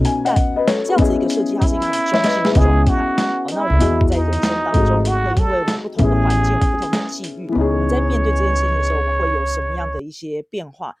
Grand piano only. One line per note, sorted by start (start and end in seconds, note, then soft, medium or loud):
0.00 0.94 B3 medium
0.00 0.96 C#4 soft
0.00 0.96 D#4 medium
0.00 0.97 F#4 soft
0.05 0.25 G#5 medium
0.25 0.55 D#5 medium
0.25 0.55 F#5 medium
0.56 0.67 B4 medium
0.56 0.67 D#5 medium
0.67 0.87 A4 medium
0.67 0.87 C#5 medium
0.88 1.00 G#4 medium
0.88 1.18 B4 medium
0.96 2.50 B3 medium
0.96 2.51 C#4 medium
0.96 2.23 D#5 medium
1.00 2.53 E4 medium
1.00 1.92 G#4 medium
2.13 2.24 C#5 medium
2.13 2.23 E5 medium
2.24 2.43 B4 medium
2.24 2.44 D#5 medium
2.44 2.57 G#4 medium
2.44 2.74 B4 medium
2.52 3.76 B3 medium
2.52 3.77 C#4 medium
2.52 3.78 D#5 medium
2.57 3.79 E4 medium
2.57 3.79 G#4 medium
3.79 4.74 E3 medium
3.79 4.73 B3 medium
3.79 4.74 F#4 medium
3.79 4.75 G#4 medium
3.79 4.74 D#5 medium
4.72 5.95 A3 medium
4.72 5.96 C4 medium
4.72 5.97 D#4 medium
4.76 5.98 G#3 medium
4.76 5.98 F#4 medium
5.97 7.51 A3 medium
5.97 7.51 B3 medium
5.97 7.52 C#4 medium
6.01 7.53 E4 medium
6.01 7.54 G#4 medium
7.49 9.99 E3 medium
7.49 9.99 B3 medium
7.55 9.99 C#4 medium
7.55 9.99 D#4 medium
7.60 9.99 G#4 medium